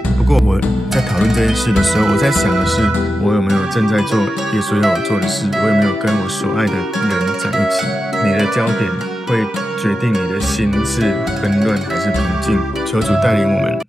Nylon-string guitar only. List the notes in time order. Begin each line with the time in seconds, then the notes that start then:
0.05 B2
0.36 B3 D#4 A4
0.63 B3 D#4 A4
0.91 F#3
1.22 B3 D#4 A4
1.50 B3 D#4 A4
1.77 E3
2.08 B3 E4 G4
2.35 B3 E4 G4
2.64 B2
2.95 B3 E4 G4
3.22 B3 E4 G4
3.51 C#3
3.82 C#4 E4 G4
4.10 C#4 E4 G4
4.38 C#3
4.68 C#4 E4 G4
4.96 C#4 E4 G4
5.23 C#3
5.55 C#4 E4 G4
5.81 C#4 E4 G4
6.10 C#3
6.40 C#4 E4 G4
6.67 C#4 E4 G4
6.96 F#3
7.26 C#4 F#4 A#4
7.53 C#4 F#4 A#4
7.81 C#3
8.12 C#4 F#4 A#4
8.39 C#4 F#4 A#4
8.67 F#3
8.99 C#4 F#4 A#4
9.26 C#4 F#4 A#4
9.54 C#3
9.85 C#4 F#4 A#4
10.13 C#4 F#4 A#4
10.41 C#3
10.73 C#4 E4 G4
11.01 C#4 E4 G4
11.28 C#3
11.60 C#4 E4 G4
11.86 C#4 E4 G4
12.14 C#3
12.45 C#4 E4 G4
12.73 C#4 E4 G4
13.01 C#3
13.31 C#4 E4 G4
13.59 C#4 E4 G4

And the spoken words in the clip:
不过我。在讨论这件事的时候，我在想的是，我有没有正在做耶稣要我做的事？我有没有跟我所爱的人在一起？你的焦点会决定你的心是纷乱还是平静。求主带领我们